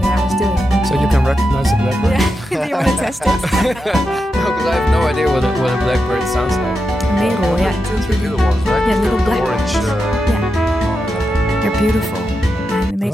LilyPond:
<<
  \new Staff \with { instrumentName = "Flute" } { \time 4/4 \key fis \phrygian \tempo 4 = 111 b''16 a''16 a''8 fis''16 g''16 a''8 gis''8 b''8 gis''4 | b''16 r4 b''16 r8 b''16 r16 b''16 r8 b''16 r8 | \key d \major fis'2 g'4 b'4 | a'2 g'4. r8 |
fis'2 gis'2 | a'2. b'4 | }
  \new Staff \with { instrumentName = "Cavaquinho" } { \time 4/4 \key fis \phrygian <fis' g' b' d''>16 <g' b' d''>16 r16 <g' b' d''>16 <fis' g' b' d''>16 <g' b' d''>8 <g' b' d''>16 <eis' b' cis'' eis''>16 <b' cis'' eis''>16 r16 <b' cis'' eis''>8 <b' cis'' eis''>16 <eis' b' cis'' eis''>16 <b' cis'' eis''>16 | <fis' b' cis''>16 r4 <fis' b' cis''>16 r8 <fis' b' cis''>16 r16 <fis' b' cis''>16 r8 <fis' b' cis''>16 r8 | \key d \major <d' b' d'' fis''>16 <b' d'' fis''>16 r16 <b' d'' fis''>8 <b' d'' fis''>16 <d' b' d'' fis''>16 <b' d'' fis''>16 <fis' g' b' d''>16 <g' b' d''>16 <fis' g' b' d''>16 <g' b' d''>8 <g' b' d''>16 r16 <g' b' d''>16 | <d' b' d'' fis''>16 <b' d'' fis''>16 r16 <b' d'' fis''>8 <b' d'' fis''>16 <d' b' d'' fis''>16 <b' d'' fis''>16 <fis' g' b' e''>16 <g' b' e''>16 <fis' g' b' e''>16 <g' b' e''>8 <g' b' e''>16 r16 <g' b' e''>16 |
<d' a' b' d''>16 <a' b' d''>16 r16 <a' b' d''>8 <a' b' d''>16 <d' a' b' d''>16 <a' b' d''>16 <e' gis' b' d''>16 <gis' b' d''>16 <e' gis' b' d''>16 <gis' b' d''>8 <gis' b' d''>16 r16 <gis' b' d''>16 | <e' a' cis'' e''>16 <a' cis'' e''>16 r16 <a' cis'' e''>8 <a' cis'' e''>16 <e' a' cis'' e''>16 <a' cis'' e''>16 <e' a' cis'' e''>16 <a' cis'' e''>16 <e' a' cis'' e''>16 <a' cis'' e''>8 <a' cis'' e''>16 r16 <a' cis'' e''>16 | }
  \new Staff \with { instrumentName = "Trumpet" } { \time 4/4 \key fis \phrygian r1 | r2. r8 g'8 | \key d \major b'8. a'8. fis'8 g'16 e'16 fis'8. g'16 fis'8~ | fis'16 e'16 d'2 r4 fis'8 |
a'8. fis'8. d'8 e'16 cis'16 d'8. fis'16 e'8~ | e'16 d'16 cis'2 r4 a'8 | }
  \new Staff \with { instrumentName = "Nylon-string guitar" } { \time 4/4 \key fis \phrygian << { <g d' fis'>8 <g d' fis'>8 r16 <g d' fis'>8 <gis b eis'>8. <gis b eis'>8. <gis b eis'>8. | <cis' e' fis'>16 r4 <cis' e' fis'>16 r8 <cis' e' fis'>16 r16 <cis' e' fis'>16 r8 <cis' e' fis'>16 r8 | \key d \major <a b fis'>16 r16 <a b fis'>8. <a b fis'>8. <b d'>8. <b d' fis'>8 <b d' fis'>8. | <fis b d'>8 r16 <fis b d'>8. <fis b d'>8 <fis b e'>8 r16 <b e'>8. <fis b e'>8 |
<b d' a'>8 <b d' a'>8 r16 <b d' a'>8 <e b d'>4 <e b d'>8 <e b d'>8. | <e a cis'>8 <e a cis'>8 r16 <e a cis'>8 <e a cis'>16 <e a cis'>8 r16 <e a cis'>8 <e a cis'>8. | } \\ { b,4 b,4 cis4 gis,4 | r1 | d4 a,4 g4 d4 | fis,4 fis,4 g,4 g,4 |
fis4 fis4 gis,4 gis,4 | a,4 e4 a,4 e4 | } >> }
  \new Staff \with { instrumentName = "Upright bass" } { \clef bass \time 4/4 \key fis \phrygian b,,8 r16 b,,16 b,,8. b,,16 cis,8. gis,,16 gis,,8 r16 eis,16 | fis,,16 r4 fis,,16 r8 fis,,16 r16 fis,,16 r8 fis,,16 r8 | \key d \major d,4 d,8 r8 g,,4 d,8 g,,8 | fis,,4 fis,,8 r8 g,,4 b,,8 cis,8 |
fis,,4 fis,,8 r8 gis,,4 b,,8 e,8 | a,,4 a,,8 r8 e,4 fis,8 e,8 | }
  \new DrumStaff \with { instrumentName = "Drums" } \drummode { \time 4/4 <hh bd>16 <hh ss>16 hh16 <bd ss>16 <hh bd>16 <hh ss>16 <hh ss>16 bd16 <hh bd ss>16 hh16 <hh ss>16 <hh bd>16 <hh bd ss>8 <hh ss>16 <bd ss>16 | <bd sn>4 r16 <bd sn>8. <bd sn>8 <bd sn>8 r16 <bd sn>8. | <bd cymr ss>8 <cymr ss>16 <bd cymr ss>16 <bd cymr>16 ss16 cymr16 <bd cymr ss>16 <bd cymr>16 ss16 <cymr ss>16 <bd cymr>16 <bd cymr ss>8 <cymr ss>16 <bd cymr>16 | <bd cymr ss>8 <cymr ss>16 <bd cymr ss>16 <bd cymr>16 ss16 cymr16 <bd cymr ss>16 <bd cymr>16 ss16 <cymr ss>16 <bd cymr>16 <bd cymr ss>8 <cymr ss>16 <bd cymr>16 |
<bd cymr ss>8 <cymr ss>16 <bd cymr ss>16 <bd cymr>16 ss16 cymr16 <bd cymr ss>16 <bd cymr>16 ss16 <cymr ss>16 <bd cymr>16 <bd cymr ss>8 <cymr ss>16 <bd cymr>16 | <bd cymr ss>8 <cymr ss>16 <bd cymr ss>16 <bd cymr>16 ss16 cymr16 <bd cymr ss>16 <bd cymr>16 ss16 <cymr ss>16 <bd cymr>16 <bd cymr ss>8 <cymr ss>16 <bd cymr>16 | }
>>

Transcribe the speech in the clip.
that I was doing. So you can recognize a blackbird? Yeah, do you want to test it? no, because I have no idea what a, what a blackbird sounds like. A merel, No, yeah, the, the, the really. little ones, right? Yeah, the- little with the black orange. ones. Uh, Yeah, Oh, I love them. they're beautiful. Yeah, and they make.